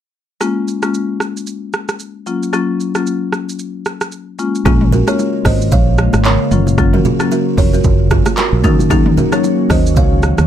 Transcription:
0.41 G#3 A#3 C#4 F4, cross-stick, shaker
0.68 shaker
0.82 G#3 A#3 C#4 F4, cross-stick, shaker
0.94 shaker
1.20 cross-stick, shaker
1.37 shaker
1.47 shaker
1.73 cross-stick, shaker
1.89 cross-stick, shaker
1.99 shaker
2.26 F#3 A#3 C#4 F4, shaker
2.43 shaker
2.53 F#3 A#3 C#4 F4, cross-stick, shaker
2.80 shaker
2.95 F#3 A#3 C#4 F4, cross-stick, shaker
3.07 shaker
3.33 cross-stick, shaker
3.49 shaker
3.59 shaker
3.85 cross-stick, shaker
4.01 cross-stick, shaker
4.12 shaker
4.39 G#3 A#3 C#4 F4, shaker
4.55 shaker
4.65 A#1 C#3 G#3 A#3 C#4 F4 G#4, kick, cross-stick, low conga, shaker
4.81 mid tom
4.92 F#4 A#4, low conga, shaker
5.07 G#3 A#3 C#4 F4 A#4 C#5, cross-stick, shaker
5.19 high bongo, shaker
5.45 G#1 C5 D#5, kick, cross-stick, open hi-hat, low bongo, shaker
5.62 shaker
5.71 A#1 C#5 F5, kick, low conga, shaker
5.98 cross-stick, shaker
6.13 G#1, cross-stick, low bongo, shaker
6.24 A#4 C#5, clap, high bongo, shaker
6.51 F#1 F#3 A#3 C#4 F4, mid tom, shaker
6.67 high bongo, low bongo, shaker
6.78 F#3 A#3 C#4 F4, kick, cross-stick, low conga, shaker
6.93 F#4 A#4, mid tom
7.05 F4 G#4, low conga, shaker
7.20 F#3 A#3 C#4 F4, cross-stick, shaker
7.31 F#4 A#4, high bongo, shaker
7.57 F1 A#4 C#5, kick, open hi-hat, low bongo, shaker
7.74 F#4 A#4, shaker
7.84 F#1, kick, low conga, shaker
8.10 F4 G#4, kick, cross-stick, shaker
8.26 cross-stick, low bongo, shaker
8.37 F#4 A#4, clap, high bongo, shaker
8.53 A#1
8.64 D#2 D#3 F#3 A#3 C#4 D#4 F#4 A#4, kick, mid tom, shaker
8.79 high bongo, low bongo, shaker
8.90 F#3 A#3 C#4 D#4 G#4, kick, cross-stick, low conga, shaker
9.06 mid tom
9.17 F#4 A#4, low conga, shaker
9.32 F#3 A#3 C#4 D#4 A#4 C#5, cross-stick, shaker
9.44 high bongo, shaker
9.70 D#2 C5 D#5, kick, cross-stick, open hi-hat, low bongo, shaker
9.86 shaker
9.96 C#2 C#5 F5, kick, low conga, shaker
10.23 cross-stick, shaker
10.38 D#2, cross-stick, low bongo, shaker

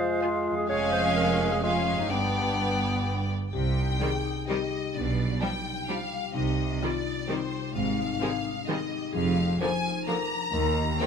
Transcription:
Already playing: F2 G#3 C4 F4 G#4 C5 F5
0.22 F4 F5 G#5
0.51 F2
0.55 C#4 G#4
0.60 F4
0.64 C#4 G#4
0.69 F1 F2 G#3 C#4 C#5 F5 G#5
0.92 C5
1.16 A#4
1.52 G#4
1.63 G#3 C#4 F4 F5 G#5
1.87 G#3
1.92 G2
1.97 B3 D#4
2.01 D4
2.06 G4
2.10 G1 G2 G3 B3 D4 D5 G5
3.53 C2 C3 G4 G5
3.77 D#4
4.00 D#3 G3 C4 D4 G#4
4.24 D#4
4.47 D#3 G3 C4 G4 D#5
4.71 G4
4.94 B1 B2 D4 D5
5.18 F4
5.41 F3 G3 D4 D#4 G5
5.65 F4
5.88 F3 G3 D4 F5
6.11 G4
6.34 C2 C3 D#4 D#5
6.58 D#4
6.81 D#3 G3 C4 D4 F4 D5
7.05 D#4
7.28 D#3 G3 C4 D#4 C5
7.51 G4
7.74 G#1 G#2 C4 F5
7.98 D#4
8.21 D#3 G3 G#3 C4 D4
8.45 D#4
8.68 D#3 G3 G#3 C4 D#5
8.91 G4
9.13 F1 F2 F3 G#4 F5
9.38 F4
9.60 D3 F3 A#3 D#4 C5 G#5
9.85 F4
10.07 D3 F3 A#3 D4 A#4 A#5
10.31 A#4
10.53 D#2 D#3 A#4
10.78 G4
11.00 D#3 G3 A#3 D#4 F4 C5 G5

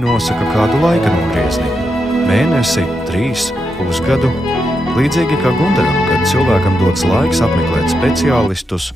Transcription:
0.07 E1 E2 E3 E4 G#4 B4 B5
0.28 F#5
0.39 G#5
0.49 F#5
0.69 E5
0.80 D#5
0.90 A1 A2 E3 E4 A4 C#5
1.01 F#5
1.12 G#4 E5
1.33 B1 B2 A3 B3 F#4 B4 D#5
1.45 C#5
1.54 D#5
1.78 E1 E2 G#3 B3 E4 B4 E5
3.34 B4
3.56 E1 E2 E3 G#3 G#4 B5
3.67 G#3 A4
3.79 B3 B4
3.89 E4
4.00 B3 C#5
4.12 G#3 B4
4.22 E3 A4
4.33 G#3
4.44 B3 G#4
4.55 E4 F#4
4.65 B3 E4
4.76 G#3
4.87 E3 F#4
4.97 G#3
5.08 B3 G#4
5.19 E4
5.29 F#1 F#2 F#3 A4
5.40 A3
5.51 B3
5.62 D#4
5.73 B3
5.84 A3
5.94 F#3
6.05 A3
6.16 B3
6.26 D#4
6.36 B3
6.48 A3
6.58 F#3
6.69 A3
6.79 B3 B4
6.90 D#4
7.00 E1 E2 E3 G#3 G#4 B5
7.12 G#3 A4
7.22 B3 B4
7.34 E4
7.43 B3 C#5
7.54 G#3 B4
7.64 E3 A4
7.76 G#3
7.87 B3 G#4
7.98 E4 F#4
8.08 B3 E4
8.19 G#3
8.29 E3 F#4
8.39 G#3

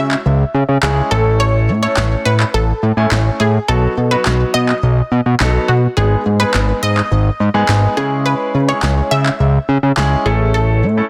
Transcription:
Already playing: C#3 G#3 C#4 E4 F#4 E5
0.11 clap
0.26 C#2
0.54 C#3
0.69 C#3
0.83 C#2 G#3 C#4 E4 G#4, snare, clap
1.11 A1 A3 C#4 E4 A4
1.40 C#5
1.69 A2
1.83 A3 C#4 E4 A4 C#5
1.97 A1, snare, clap
2.25 A2 B4
2.40 clap
2.54 A1 A4
2.83 A2
2.97 A2 A3 C#4 E4 G#5
3.11 A1, snare, clap
3.40 A2 G#4
3.68 B1 F#3 B3 D#4 F#4 A4
3.97 B2
4.11 F#3 B3 D#4 F#4 B4
4.26 B1, snare, clap
4.54 B2 D#5
4.69 clap
4.83 B1
5.12 B2
5.26 B2
5.40 B1 F#3 B3 D#4 A4, snare, clap
5.68 B2 F#4
5.97 G#1 G#3 B3 D#4 G#4
6.26 G#2
6.40 G#3 B3 D#4 G#4 B4
6.54 G#1, snare, clap
6.83 G#2 D#5
6.97 clap
7.12 G#1
7.40 G#2
7.54 G#2 G#3 B3 D#4 G#4
7.69 G#1, snare, clap
7.97 C#3 G#3 C#4 E4 G#4
8.26 B4
8.55 C#3
8.68 G#3 C#4 E4 G#4 C#5
8.83 C#2, snare, clap
9.11 C#3 E5
9.26 clap
9.40 C#2
9.69 C#3
9.83 C#3
9.97 C#2 G#3 C#4 E4 G#4, snare, clap
10.26 A1 A3 C#4 E4 G#4 A4
10.54 A4
10.83 A2
10.97 A3 C#4 E4 A4

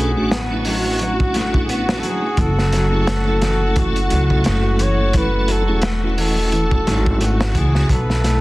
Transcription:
Already playing: B1 A3 C#4 D4 F#4 A4
0.00 G#4
0.16 A1 A3 C#4 D4 F#4
0.31 B3, snare, closed hi-hat
0.51 A3 C#4 D4 E4
0.65 F#3 F#4, open hi-hat
0.99 F#3, closed hi-hat
1.20 kick
1.34 A3, snare, closed hi-hat
1.54 kick
1.64 G#4
1.69 B3 F#4, closed hi-hat
1.89 snare
1.99 A4
2.03 F#3 G#4, closed hi-hat
2.37 F#1 E3 A4, kick, closed hi-hat
2.59 snare
2.72 F#3, snare, closed hi-hat
2.92 A3 C#4 E4 G#4
3.07 A3, snare, closed hi-hat
3.26 A3 C#4 E4 A4
3.42 E3, snare, closed hi-hat
3.76 E3 F#4, kick, closed hi-hat
3.96 closed hi-hat
4.10 C#2 F#3, closed hi-hat
4.30 kick
4.44 F#1 A3, snare, closed hi-hat
4.79 E3 C#5, closed hi-hat
5.13 E3 B4, kick, closed hi-hat
5.48 F#3 A4, closed hi-hat
5.68 E1 A3 C#4 E4 G#4
5.82 A3, snare, closed hi-hat
6.02 A3 C#4 E4 F#4
6.17 E3 A4, open hi-hat
6.52 E3, closed hi-hat
6.71 kick
6.87 G#1 F#3, snare, closed hi-hat
7.06 kick
7.21 A3 F#4, closed hi-hat
7.41 snare
7.55 C#2 E3 G#4, kick, closed hi-hat
7.75 snare
7.89 B1 F#3 B3 E4 A4 B4, kick, closed hi-hat
8.10 snare
8.24 A3, snare, closed hi-hat

